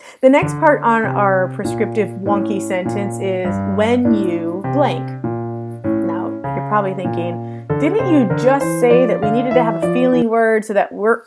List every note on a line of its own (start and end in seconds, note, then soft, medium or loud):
0.42 0.91 D3 medium
0.42 2.22 D4 soft
1.04 1.53 C3 soft
1.65 2.13 A#2 soft
2.26 2.73 A2 soft
2.26 4.01 C#4 soft
2.85 3.33 A#2 medium
3.45 3.92 G2 medium
4.05 4.52 A2 medium
4.05 5.80 D4 soft
4.64 5.12 C3 medium
5.24 5.72 A#2 medium
5.84 6.33 A2 medium
5.84 7.66 C#4 soft
6.44 6.94 C#3 medium
7.04 7.56 A#2 soft
7.70 7.92 D3 soft
7.70 8.01 A4 medium
7.99 8.22 C3 soft
7.99 8.30 C5 medium
8.30 8.53 D3 medium
8.30 8.48 A#4 soft
8.61 8.83 E3 soft
8.61 8.91 C5 medium
8.90 9.13 F3 soft
8.90 9.18 D5 medium
9.22 9.44 D3 soft
9.22 9.52 F5 medium
9.51 9.73 E3 medium
9.51 9.82 E5 medium
9.82 10.04 F3 soft
9.82 10.22 D5 medium
10.13 10.22 E3 medium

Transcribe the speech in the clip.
The next part on our prescriptive wonky sentence is when you blank. Now, you're probably thinking, didn't you just say that we needed to have a feeling word so that we're